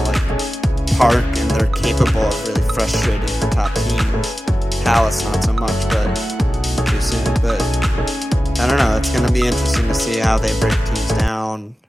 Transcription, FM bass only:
0, 0, Header, 1, 2, 480
1, 0, Start_track
1, 0, Tempo, 480000
1, 637, Time_signature, 4, 2, 24, 8
1, 11278, End_track
2, 0, Start_track
2, 0, Title_t, "FM bass"
2, 0, Program_c, 0, 39
2, 0, Note_on_c, 0, 35, 95
2, 269, Note_off_c, 0, 35, 0
2, 296, Note_on_c, 0, 35, 97
2, 365, Note_off_c, 0, 35, 0
2, 636, Note_on_c, 0, 37, 100
2, 988, Note_off_c, 0, 37, 0
2, 1016, Note_on_c, 0, 37, 95
2, 1469, Note_off_c, 0, 37, 0
2, 1495, Note_on_c, 0, 37, 93
2, 1570, Note_off_c, 0, 37, 0
2, 1836, Note_on_c, 0, 37, 94
2, 2188, Note_off_c, 0, 37, 0
2, 2217, Note_on_c, 0, 37, 97
2, 2291, Note_off_c, 0, 37, 0
2, 2556, Note_on_c, 0, 33, 96
2, 2908, Note_off_c, 0, 33, 0
2, 2937, Note_on_c, 0, 33, 92
2, 3389, Note_off_c, 0, 33, 0
2, 3416, Note_on_c, 0, 33, 96
2, 3491, Note_off_c, 0, 33, 0
2, 3757, Note_on_c, 0, 33, 96
2, 4109, Note_off_c, 0, 33, 0
2, 4137, Note_on_c, 0, 45, 97
2, 4211, Note_off_c, 0, 45, 0
2, 4476, Note_on_c, 0, 30, 95
2, 4829, Note_off_c, 0, 30, 0
2, 4856, Note_on_c, 0, 30, 97
2, 5308, Note_off_c, 0, 30, 0
2, 5338, Note_on_c, 0, 30, 91
2, 5412, Note_off_c, 0, 30, 0
2, 5678, Note_on_c, 0, 30, 97
2, 6029, Note_off_c, 0, 30, 0
2, 6058, Note_on_c, 0, 42, 95
2, 6132, Note_off_c, 0, 42, 0
2, 6397, Note_on_c, 0, 35, 99
2, 6749, Note_off_c, 0, 35, 0
2, 6777, Note_on_c, 0, 35, 93
2, 7229, Note_off_c, 0, 35, 0
2, 7258, Note_on_c, 0, 35, 95
2, 7332, Note_off_c, 0, 35, 0
2, 7597, Note_on_c, 0, 35, 94
2, 7949, Note_off_c, 0, 35, 0
2, 7978, Note_on_c, 0, 35, 97
2, 8045, Note_off_c, 0, 35, 0
2, 8317, Note_on_c, 0, 37, 96
2, 8669, Note_off_c, 0, 37, 0
2, 8697, Note_on_c, 0, 37, 94
2, 9149, Note_off_c, 0, 37, 0
2, 9177, Note_on_c, 0, 37, 95
2, 9251, Note_off_c, 0, 37, 0
2, 9516, Note_on_c, 0, 37, 96
2, 9869, Note_off_c, 0, 37, 0
2, 9897, Note_on_c, 0, 37, 98
2, 9971, Note_off_c, 0, 37, 0
2, 10236, Note_on_c, 0, 33, 96
2, 10588, Note_off_c, 0, 33, 0
2, 10616, Note_on_c, 0, 33, 95
2, 11068, Note_off_c, 0, 33, 0
2, 11097, Note_on_c, 0, 33, 93
2, 11171, Note_off_c, 0, 33, 0
2, 11278, End_track
0, 0, End_of_file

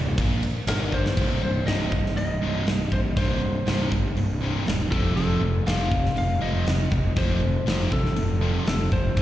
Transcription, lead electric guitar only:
0, 0, Header, 1, 2, 480
1, 0, Start_track
1, 0, Tempo, 499168
1, 1131, Time_signature, 4, 2, 24, 8
1, 8860, End_track
2, 0, Start_track
2, 0, Title_t, "Lead electric guitar"
2, 0, Program_c, 0, 29
2, 664, Note_on_c, 0, 70, 78
2, 904, Note_off_c, 0, 70, 0
2, 904, Note_on_c, 0, 72, 98
2, 1367, Note_off_c, 0, 72, 0
2, 1378, Note_on_c, 0, 72, 82
2, 1599, Note_off_c, 0, 72, 0
2, 1603, Note_on_c, 0, 75, 92
2, 2075, Note_off_c, 0, 75, 0
2, 2086, Note_on_c, 0, 75, 98
2, 2814, Note_off_c, 0, 75, 0
2, 2818, Note_on_c, 0, 72, 82
2, 2881, Note_off_c, 0, 72, 0
2, 3051, Note_on_c, 0, 72, 79
2, 3731, Note_off_c, 0, 72, 0
2, 4728, Note_on_c, 0, 69, 79
2, 4954, Note_off_c, 0, 69, 0
2, 4966, Note_on_c, 0, 69, 83
2, 5414, Note_off_c, 0, 69, 0
2, 5451, Note_on_c, 0, 77, 89
2, 5931, Note_off_c, 0, 77, 0
2, 5943, Note_on_c, 0, 77, 97
2, 6166, Note_off_c, 0, 77, 0
2, 6170, Note_on_c, 0, 75, 91
2, 6904, Note_on_c, 0, 72, 89
2, 6913, Note_off_c, 0, 75, 0
2, 7581, Note_off_c, 0, 72, 0
2, 7627, Note_on_c, 0, 69, 81
2, 8304, Note_off_c, 0, 69, 0
2, 8347, Note_on_c, 0, 69, 77
2, 8581, Note_off_c, 0, 69, 0
2, 8585, Note_on_c, 0, 72, 80
2, 8860, Note_off_c, 0, 72, 0
2, 8860, End_track
0, 0, End_of_file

